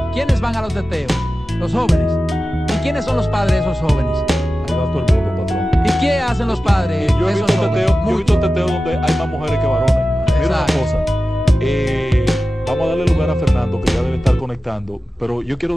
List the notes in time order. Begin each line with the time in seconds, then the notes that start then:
Already playing: E1 B2 B3 C#4 E4 F#4 A4 B4 E5
0.29 F#1 A3, kick, closed hi-hat
0.54 closed hi-hat
0.68 E1 F#4, closed hi-hat
0.93 snare, closed hi-hat
1.08 B1 B4, snare, closed hi-hat
1.49 A1 E4, closed hi-hat
1.87 E2 D#3 B3 F#4, kick, closed hi-hat
1.91 G#4 D#5
2.29 D#4 F#5, closed hi-hat
2.53 D#2
2.68 G#4 E5, snare, closed hi-hat
3.08 G#1 A4 D#5, closed hi-hat
3.33 B4
3.48 B1 G#4, kick, closed hi-hat
3.88 C#2 B3 D#4 F#4 G4 B4 D#5, kick, closed hi-hat
3.97 G#4
4.28 D#2 G#4 C#5, snare, closed hi-hat
4.68 E2 B4 D#5, closed hi-hat
5.06 F#2 F#3 C#4 E4 F#4, kick, closed hi-hat
5.11 A4 E5
5.48 E4 F#5, closed hi-hat
5.73 E2, kick
5.88 F#4, snare, closed hi-hat
6.28 B1 A4, closed hi-hat
6.52 B4
6.68 F#2 F#4 E5, kick, closed hi-hat
7.08 G#2 B4, kick, closed hi-hat
7.48 A2 E4 E5, snare, closed hi-hat
7.72 F#4
7.88 D#2 B4, kick, closed hi-hat
8.26 E2 D#3 B3 F#4 D#5, kick, closed hi-hat
8.31 G#4
8.67 B3 F#5, closed hi-hat
8.93 D#2
9.08 snare, closed hi-hat
9.48 G#1 B4 E5, closed hi-hat
9.88 B1, kick, closed hi-hat
10.27 C#2 B4 D#5, kick, closed hi-hat
10.67 D#2 D#4 D#5, snare, closed hi-hat
11.07 G#1 B4, closed hi-hat
11.45 A1 C4 E4 F#4, kick, closed hi-hat
11.49 C5
11.87 C4, closed hi-hat
12.12 G#1, kick
12.27 F#4 C5, snare, closed hi-hat
12.67 F#1 A4, closed hi-hat
13.07 E2 F#4, kick, closed hi-hat
13.47 F#2 A4, kick, closed hi-hat
13.86 E2 F#4, snare, closed hi-hat
14.26 A1 C4 E4 F#4 A4 B4, kick, closed hi-hat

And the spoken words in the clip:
¿Quiénes van a los teteos? Los jóvenes. ¿Y quiénes son los padres de esos jóvenes? Ahí va todo el mundo, patrón. ¿Y qué hacen los padres Y yo he de esos teteo, yo he visto teteo donde hay más mujeres que varones. Mira una exacto. cosa. eh, vamos a darle lugar a Fernando, que ya debe estar conectando, pero yo quiero